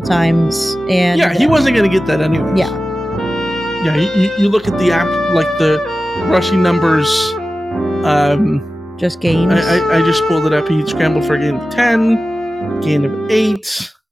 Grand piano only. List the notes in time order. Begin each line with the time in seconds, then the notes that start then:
Already playing: C2 D#2 G3 D#4 F4
0.00 A3 C4 D4
0.05 E4
1.48 C2 A3 C4
1.54 D4 E4
2.32 C2 A3 C4
2.38 D4 E4
3.12 A#1 G3 C4
3.18 D4 F4
4.64 A#1 G3 C4
4.70 D4 F4
6.15 F2 G3 C4
6.20 D#4 F4
7.71 F2 G3 C4
7.77 D#4 F4
9.26 C2 A#3
9.31 D4 D#4 G4
10.87 D2 A3
10.91 C4 D4
10.96 F4
12.61 G2 A3 C4
12.67 D4 F4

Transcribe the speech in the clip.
times, and yeah, he wasn't going to get that anyway. Yeah, yeah. You, you look at the app, like the rushing numbers. Um, just gains. I, I, I just pulled it up. He scrambled for a gain of ten, gain of eight,